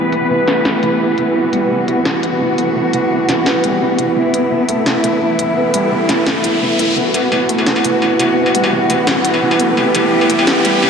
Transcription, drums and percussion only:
0.12 closed hi-hat
0.48 snare, closed hi-hat
0.65 snare
0.83 closed hi-hat
1.18 closed hi-hat
1.53 closed hi-hat
1.88 closed hi-hat
2.05 snare
2.23 closed hi-hat
2.58 closed hi-hat
2.93 closed hi-hat
3.29 snare, closed hi-hat
3.46 snare
3.64 closed hi-hat
3.99 closed hi-hat
4.34 closed hi-hat
4.69 closed hi-hat
4.86 snare
5.04 closed hi-hat
5.39 closed hi-hat
5.74 closed hi-hat
6.09 snare, closed hi-hat
6.26 snare
6.44 closed hi-hat
6.79 closed hi-hat
7.14 closed hi-hat, struck metal
7.32 struck metal
7.49 closed hi-hat
7.58 struck metal
7.67 snare
7.76 struck metal
7.84 closed hi-hat
8.02 struck metal
8.20 closed hi-hat, struck metal
8.46 struck metal
8.55 closed hi-hat
8.64 struck metal
8.90 closed hi-hat, struck metal
9.07 snare, struck metal
9.25 closed hi-hat
9.34 struck metal
9.51 struck metal
9.60 closed hi-hat
9.77 struck metal
9.95 closed hi-hat, struck metal
10.21 struck metal
10.30 closed hi-hat
10.39 struck metal
10.47 snare
10.65 closed hi-hat, struck metal
10.82 struck metal

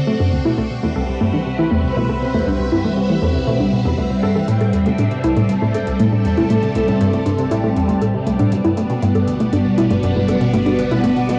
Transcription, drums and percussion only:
4.48 closed hi-hat
4.61 closed hi-hat
4.73 closed hi-hat
4.86 closed hi-hat, high conga
4.99 closed hi-hat
5.11 closed hi-hat
5.24 closed hi-hat
5.37 closed hi-hat
5.49 closed hi-hat
5.74 closed hi-hat
5.87 closed hi-hat
5.99 closed hi-hat
6.25 closed hi-hat
6.37 closed hi-hat, high conga
6.50 closed hi-hat
6.63 closed hi-hat
6.75 closed hi-hat
6.88 closed hi-hat, high conga
7.00 closed hi-hat
7.13 closed hi-hat
7.26 closed hi-hat
7.38 closed hi-hat
7.51 closed hi-hat
7.76 closed hi-hat, high conga
7.89 closed hi-hat
8.01 closed hi-hat
8.27 closed hi-hat
8.39 closed hi-hat
8.52 closed hi-hat
8.64 closed hi-hat
8.77 closed hi-hat
8.90 closed hi-hat, high conga
9.02 closed hi-hat
9.15 closed hi-hat
9.27 closed hi-hat
9.40 closed hi-hat
9.53 closed hi-hat
9.78 closed hi-hat
9.90 closed hi-hat
10.03 closed hi-hat
10.28 closed hi-hat
10.41 closed hi-hat, high conga
10.54 closed hi-hat
10.66 closed hi-hat
10.79 closed hi-hat
10.91 closed hi-hat, high conga
11.04 closed hi-hat
11.17 closed hi-hat
11.29 closed hi-hat

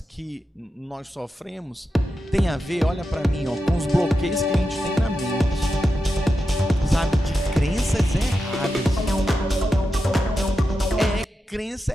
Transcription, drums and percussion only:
1.95 kick, closed hi-hat
2.17 open hi-hat
2.28 closed hi-hat
2.38 kick, closed hi-hat
2.60 open hi-hat
2.71 closed hi-hat
2.81 kick, closed hi-hat
3.03 open hi-hat
3.14 closed hi-hat
3.25 kick, closed hi-hat
3.46 open hi-hat
3.57 closed hi-hat
3.68 kick, closed hi-hat
3.89 open hi-hat
4.00 closed hi-hat
4.11 kick, closed hi-hat
4.33 open hi-hat
4.43 closed hi-hat
4.54 kick, closed hi-hat
4.76 open hi-hat
4.86 closed hi-hat
4.97 kick, closed hi-hat
5.19 open hi-hat
5.30 closed hi-hat
5.40 kick, closed hi-hat, shekere
5.51 shekere
5.62 open hi-hat, shekere
5.72 closed hi-hat, shekere
5.84 kick, closed hi-hat, shekere
6.05 open hi-hat, shekere
6.16 closed hi-hat, shekere
6.27 kick, closed hi-hat, shekere
6.38 shekere
6.48 open hi-hat, shekere
6.59 closed hi-hat, shekere
6.70 kick, closed hi-hat, shekere
6.81 shekere
6.92 open hi-hat, shekere
7.02 closed hi-hat, shekere
7.13 kick, closed hi-hat, shekere
7.24 shekere
7.34 open hi-hat, shekere
7.45 closed hi-hat, shekere
7.56 kick, closed hi-hat, shekere
7.78 open hi-hat, shekere
7.88 closed hi-hat, shekere
7.99 kick, closed hi-hat, shekere
8.11 shekere
8.21 open hi-hat, shekere
8.32 closed hi-hat, shekere
8.53 snare
8.64 snare
8.75 snare
8.86 kick, closed hi-hat, shekere
8.97 shekere
9.07 open hi-hat, shekere
9.18 closed hi-hat, shekere
9.29 kick, clap, closed hi-hat, shekere
9.50 open hi-hat, shekere
9.61 closed hi-hat, shekere
9.72 kick, closed hi-hat, shekere
9.93 open hi-hat, shekere
10.04 closed hi-hat, shekere
10.15 kick, clap, closed hi-hat, shekere
10.37 open hi-hat, shekere
10.48 closed hi-hat, shekere
10.58 kick, closed hi-hat, shekere
10.69 shekere
10.80 open hi-hat, shekere
10.91 closed hi-hat, shekere
11.02 kick, clap, closed hi-hat, shekere

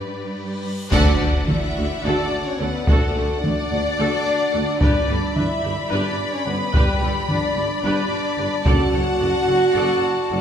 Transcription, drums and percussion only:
0.92 concert bass drum, taiko, crash
1.48 taiko mid
2.87 taiko
3.44 taiko mid
4.81 taiko
5.36 taiko mid
6.74 taiko
7.29 taiko mid
8.66 taiko

